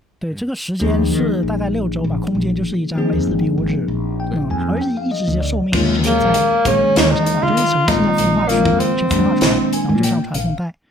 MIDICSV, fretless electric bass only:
0, 0, Header, 1, 3, 480
1, 0, Start_track
1, 0, Tempo, 614502
1, 640, Time_signature, 4, 2, 24, 8
1, 8263, End_track
2, 0, Start_track
2, 0, Title_t, "Fretless electric bass"
2, 0, Program_c, 0, 35
2, 632, Note_on_c, 0, 39, 70
2, 855, Note_off_c, 0, 39, 0
2, 872, Note_on_c, 0, 51, 71
2, 991, Note_off_c, 0, 51, 0
2, 1116, Note_on_c, 0, 34, 60
2, 1567, Note_off_c, 0, 34, 0
2, 1596, Note_on_c, 0, 34, 77
2, 1713, Note_off_c, 0, 34, 0
2, 1834, Note_on_c, 0, 34, 66
2, 2057, Note_off_c, 0, 34, 0
2, 2443, Note_on_c, 0, 41, 63
2, 2549, Note_off_c, 0, 41, 0
2, 2554, Note_on_c, 0, 32, 77
2, 2672, Note_off_c, 0, 32, 0
2, 2793, Note_on_c, 0, 32, 69
2, 2912, Note_off_c, 0, 32, 0
2, 3032, Note_on_c, 0, 34, 72
2, 3485, Note_off_c, 0, 34, 0
2, 3516, Note_on_c, 0, 41, 72
2, 3738, Note_off_c, 0, 41, 0
2, 4121, Note_on_c, 0, 38, 67
2, 4343, Note_off_c, 0, 38, 0
2, 4478, Note_on_c, 0, 39, 73
2, 4815, Note_off_c, 0, 39, 0
2, 4842, Note_on_c, 0, 34, 71
2, 4948, Note_off_c, 0, 34, 0
2, 5194, Note_on_c, 0, 34, 72
2, 5312, Note_off_c, 0, 34, 0
2, 5438, Note_on_c, 0, 39, 73
2, 5554, Note_off_c, 0, 39, 0
2, 5803, Note_on_c, 0, 51, 77
2, 6024, Note_off_c, 0, 51, 0
2, 6156, Note_on_c, 0, 34, 76
2, 6273, Note_off_c, 0, 34, 0
2, 6394, Note_on_c, 0, 34, 74
2, 6732, Note_off_c, 0, 34, 0
2, 6757, Note_on_c, 0, 41, 76
2, 6866, Note_off_c, 0, 41, 0
2, 7113, Note_on_c, 0, 41, 66
2, 7231, Note_off_c, 0, 41, 0
2, 7358, Note_on_c, 0, 34, 77
2, 7474, Note_off_c, 0, 34, 0
2, 7727, Note_on_c, 0, 46, 77
2, 7946, Note_off_c, 0, 46, 0
2, 8077, Note_on_c, 0, 34, 70
2, 8193, Note_off_c, 0, 34, 0
2, 8263, End_track
3, 0, Start_track
3, 0, Title_t, "Muted fretless electric bass strokes"
3, 1000, Note_on_c, 9, 29, 27
3, 1078, Note_off_c, 9, 29, 0
3, 2318, Note_on_c, 9, 29, 28
3, 2396, Note_off_c, 9, 29, 0
3, 2923, Note_on_c, 9, 29, 31
3, 3001, Note_off_c, 9, 29, 0
3, 5085, Note_on_c, 9, 29, 30
3, 5163, Note_off_c, 9, 29, 0
3, 5323, Note_on_c, 9, 29, 33
3, 5401, Note_off_c, 9, 29, 0
3, 5680, Note_on_c, 9, 29, 31
3, 5758, Note_off_c, 9, 29, 0
3, 7003, Note_on_c, 9, 29, 31
3, 7081, Note_off_c, 9, 29, 0
3, 7245, Note_on_c, 9, 29, 32
3, 7323, Note_off_c, 9, 29, 0
3, 7601, Note_on_c, 9, 29, 31
3, 7679, Note_off_c, 9, 29, 0
3, 8263, End_track
0, 0, End_of_file